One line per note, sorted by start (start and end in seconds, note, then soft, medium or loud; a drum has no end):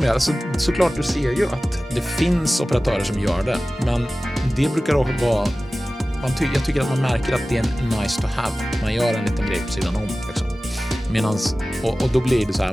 0.00 0.24 G3 medium
0.00 0.23 A#3 medium
0.00 0.24 C4 medium
0.00 0.24 D4 medium
0.00 0.24 F4 medium
0.00 0.25 A#4 medium
0.00 2.69 F5 medium
0.00 0.23 G5 medium
0.00 0.25 C6 medium
0.00 kick loud
0.00 snare loud
0.00 closed hi-hat medium
0.13 0.23 C2 medium
0.13 closed hi-hat soft
0.26 0.51 F3 medium
0.26 0.51 A#3 medium
0.26 0.60 D4 medium
0.26 0.51 D4 medium
0.26 0.51 F4 medium
0.26 0.60 F4 medium
0.26 2.70 A#4 medium
0.26 0.51 A#4 medium
0.26 0.60 A#4 loud
0.26 2.70 D5 medium
0.26 2.70 D6 medium
0.26 open hi-hat loud
0.26 low conga medium
0.41 closed hi-hat soft
0.53 0.87 A#1 medium
0.53 2.42 F3 medium
0.53 2.42 A#3 medium
0.53 2.42 D4 medium
0.53 2.42 F4 medium
0.53 2.43 A#4 medium
0.53 kick loud
0.53 closed hi-hat medium
0.67 0.88 D4 medium
0.67 0.88 F4 medium
0.67 0.89 A#4 medium
0.81 snare medium
0.81 open hi-hat loud
0.95 1.29 A#1 medium
0.95 closed hi-hat soft
1.08 muted clean electric guitar stroke soft
1.08 kick loud
1.08 snare loud
1.08 closed hi-hat medium
1.23 closed hi-hat soft
1.36 1.54 A#1 medium
1.36 open hi-hat loud
1.36 high conga medium
1.50 closed hi-hat soft
1.63 1.81 F2 medium
1.63 muted clean electric guitar stroke medium
1.63 kick loud
1.63 closed hi-hat medium
1.77 muted clean electric guitar stroke soft
1.77 closed hi-hat soft
1.91 2.24 A#1 medium
1.91 open hi-hat loud
1.91 high conga medium
2.04 2.25 D4 medium
2.04 2.25 F4 medium
2.04 2.26 A#4 medium
2.04 closed hi-hat soft
2.18 kick loud
2.18 snare loud
2.18 closed hi-hat medium
2.32 2.41 A#1 medium
2.32 closed hi-hat soft
2.45 2.69 F3 medium
2.45 2.69 A#3 medium
2.45 2.69 D4 medium
2.45 2.70 F4 medium
2.45 2.70 A#4 medium
2.45 muted clean electric guitar stroke soft
2.45 open hi-hat medium
2.45 high conga medium
2.45 low conga medium
2.59 closed hi-hat soft
2.72 3.06 F1 medium
2.72 4.60 G3 medium
2.72 4.60 C4 medium
2.72 4.61 D#4 medium
2.72 4.61 F4 medium
2.72 4.89 A4 medium
2.72 4.61 A4 medium
2.72 4.89 D#5 medium
2.72 12.69 F5 medium
2.72 4.89 C6 medium
2.72 muted clean electric guitar stroke loud
2.72 kick loud
2.72 closed hi-hat medium
2.86 3.07 D#4 medium
2.86 3.07 F4 medium
2.86 3.07 A4 medium
2.86 closed hi-hat soft
3.00 open hi-hat loud
3.14 3.47 F1 medium
3.14 closed hi-hat soft
3.27 muted clean electric guitar stroke soft
3.27 kick loud
3.27 snare loud
3.27 closed hi-hat medium
3.41 closed hi-hat soft
3.54 3.72 F1 medium
3.54 snare medium
3.54 open hi-hat loud
3.54 high conga medium
3.68 closed hi-hat soft
3.82 3.99 C2 medium
3.82 muted clean electric guitar stroke medium
3.82 kick loud
3.82 closed hi-hat medium
3.95 muted clean electric guitar stroke soft
3.95 closed hi-hat soft
4.09 4.50 F1 medium
4.09 open hi-hat loud
4.23 4.43 D#4 medium
4.23 4.44 F4 medium
4.23 4.44 A4 medium
4.23 closed hi-hat soft
4.23 high conga medium
4.36 kick loud
4.36 snare loud
4.36 closed hi-hat medium
4.50 4.59 C2 medium
4.50 closed hi-hat soft
4.63 4.87 G3 medium
4.63 4.88 C4 medium
4.63 4.88 D#4 medium
4.63 4.88 F4 medium
4.63 4.88 A4 medium
4.63 muted clean electric guitar stroke soft
4.63 open hi-hat loud
4.63 low conga medium
4.78 closed hi-hat soft
4.90 5.24 G1 medium
4.90 6.78 G3 medium
4.90 6.78 A#3 medium
4.90 11.42 A#3 medium
4.90 6.79 D4 medium
4.90 6.79 F4 medium
4.90 8.96 G5 medium
4.90 6.79 A5 medium
4.90 7.07 D6 medium
4.90 muted clean electric guitar stroke loud
4.90 kick loud
4.90 closed hi-hat medium
4.90 shaker soft
5.05 5.25 F4 medium
5.05 5.25 G4 medium
5.05 5.26 A#4 medium
5.18 snare medium
5.18 open hi-hat medium
5.18 shaker medium
5.32 5.65 G1 medium
5.32 closed hi-hat soft
5.32 shaker soft
5.45 muted clean electric guitar stroke soft
5.45 kick loud
5.45 snare loud
5.45 closed hi-hat medium
5.45 shaker soft
5.59 closed hi-hat soft
5.73 5.90 G1 medium
5.73 open hi-hat loud
5.73 high conga medium
5.73 shaker medium
5.86 closed hi-hat soft
5.86 shaker soft
6.00 6.17 D2 medium
6.00 muted clean electric guitar stroke medium
6.00 kick loud
6.00 closed hi-hat medium
6.00 shaker soft
6.14 muted clean electric guitar stroke soft
6.14 closed hi-hat soft
6.27 6.60 G1 medium
6.27 open hi-hat loud
6.27 high conga medium
6.27 shaker medium
6.40 6.61 F4 medium
6.40 6.62 G4 medium
6.40 6.62 A#4 medium
6.40 closed hi-hat soft
6.40 shaker soft
6.55 kick loud
6.55 snare loud
6.55 closed hi-hat medium
6.55 shaker soft
6.68 6.77 G1 medium
6.68 closed hi-hat soft
6.81 7.06 G3 medium
6.81 7.06 A#3 medium
6.81 7.06 D4 medium
6.81 7.06 F4 medium
6.81 7.06 A4 medium
6.81 muted clean electric guitar stroke soft
6.81 open hi-hat medium
6.81 high conga medium
6.81 low conga medium
6.81 shaker medium
6.96 closed hi-hat soft
6.96 shaker soft
7.08 7.42 C2 medium
7.08 8.96 G3 medium
7.08 8.97 A#3 medium
7.08 8.97 C4 medium
7.08 8.97 D4 medium
7.08 8.97 F4 medium
7.08 8.98 C6 medium
7.08 muted clean electric guitar stroke loud
7.08 kick loud
7.08 closed hi-hat medium
7.08 shaker soft
7.22 7.43 C4 medium
7.22 7.43 F4 medium
7.22 7.44 A#4 medium
7.22 closed hi-hat soft
7.35 open hi-hat medium
7.35 shaker medium
7.50 7.83 C2 loud
7.50 closed hi-hat soft
7.50 shaker medium
7.62 muted clean electric guitar stroke soft
7.62 kick loud
7.62 snare loud
7.62 closed hi-hat medium
7.62 shaker soft
7.77 closed hi-hat soft
7.91 8.08 C2 medium
7.91 snare medium
7.91 open hi-hat loud
7.91 high conga medium
7.91 shaker medium
8.05 closed hi-hat soft
8.05 shaker medium
8.17 8.36 G1 medium
8.17 muted clean electric guitar stroke medium
8.17 kick loud
8.17 closed hi-hat medium
8.17 shaker soft
8.31 muted clean electric guitar stroke soft
8.31 closed hi-hat soft
8.45 8.78 C2 medium
8.45 open hi-hat loud
8.45 shaker medium
8.59 8.79 C4 medium
8.59 8.80 F4 medium
8.59 8.80 A#4 medium
8.59 closed hi-hat medium
8.59 high conga medium
8.59 shaker soft
8.73 kick loud
8.73 snare loud
8.73 closed hi-hat medium
8.73 shaker soft
8.86 8.95 C2 medium
8.86 closed hi-hat soft
8.99 9.24 F3 medium
8.99 9.24 A#3 medium
8.99 9.33 D4 medium
8.99 9.24 D4 medium
8.99 9.33 F4 medium
8.99 9.24 F4 medium
8.99 9.24 A#4 medium
8.99 9.33 A#4 loud
8.99 11.43 D5 medium
8.99 11.43 D6 medium
8.99 open hi-hat medium
8.99 low conga medium
8.99 shaker medium
9.13 closed hi-hat soft
9.13 shaker medium
9.26 9.60 A#1 loud
9.26 11.14 F3 medium
9.26 11.15 A#3 medium
9.26 11.15 D4 medium
9.26 11.15 F4 medium
9.26 11.15 A#4 medium
9.26 kick loud
9.26 closed hi-hat medium
9.26 shaker soft
9.40 9.61 D4 medium
9.40 9.62 F4 medium
9.40 9.62 A#4 medium
9.54 snare medium
9.54 open hi-hat medium
9.54 shaker medium
9.68 10.01 A#1 loud
9.68 closed hi-hat medium
9.68 shaker medium
9.81 muted clean electric guitar stroke soft
9.81 kick loud
9.81 snare loud
9.81 closed hi-hat medium
9.81 shaker soft
9.95 closed hi-hat soft
10.09 10.27 A#1 medium
10.09 open hi-hat loud
10.09 high conga medium
10.09 shaker medium
10.23 closed hi-hat medium
10.23 shaker medium
10.36 10.54 F2 medium
10.36 muted clean electric guitar stroke medium
10.36 kick loud
10.36 closed hi-hat medium
10.36 shaker soft
10.50 muted clean electric guitar stroke soft
10.50 closed hi-hat soft
10.63 10.97 A#1 medium
10.63 open hi-hat loud
10.63 high conga medium
10.63 shaker medium
10.77 10.98 D4 medium
10.77 10.98 F4 medium
10.77 10.98 A#4 medium
10.77 closed hi-hat medium
10.77 shaker soft
10.91 kick loud
10.91 snare loud
10.91 closed hi-hat medium
10.91 shaker soft
11.05 11.13 A#1 medium
11.05 closed hi-hat soft
11.17 11.42 F3 medium
11.17 11.42 A#3 medium
11.17 11.42 D4 medium
11.17 11.42 F4 medium
11.17 11.42 A#4 medium
11.17 muted clean electric guitar stroke soft
11.17 open hi-hat medium
11.17 high conga medium
11.17 low conga medium
11.17 shaker medium
11.32 closed hi-hat medium
11.32 shaker soft
11.44 11.79 F1 loud
11.44 12.69 G3 medium
11.44 12.69 C4 medium
11.44 12.69 D#4 medium
11.44 12.69 F4 medium
11.44 12.69 A4 medium
11.44 12.69 D#5 medium
11.44 12.69 C6 medium
11.44 muted clean electric guitar stroke loud
11.44 kick loud
11.44 closed hi-hat medium
11.44 shaker soft
11.59 11.80 D#4 medium
11.59 11.80 F4 medium
11.59 11.80 A4 medium
11.59 closed hi-hat soft
11.73 open hi-hat medium
11.73 shaker medium
11.86 12.20 F1 loud
11.86 closed hi-hat medium
11.86 shaker soft
12.00 muted clean electric guitar stroke soft
12.00 kick loud
12.00 snare loud
12.00 closed hi-hat medium
12.00 shaker soft
12.14 closed hi-hat soft
12.27 12.45 F1 medium
12.27 snare medium
12.27 open hi-hat loud
12.27 high conga medium
12.27 shaker medium
12.41 closed hi-hat medium
12.41 shaker soft
12.54 12.69 C2 medium
12.54 muted clean electric guitar stroke medium
12.54 kick loud
12.54 closed hi-hat medium
12.54 shaker soft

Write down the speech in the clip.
mer. Alltså, såklart, du ser ju att det finns operatörer som gör det. Men det brukar också vara man ty jag tycker att man märker att det är en nice to have. Man gör en liten grej på sidan om. Liksom. Medan och, och, då blir det så här,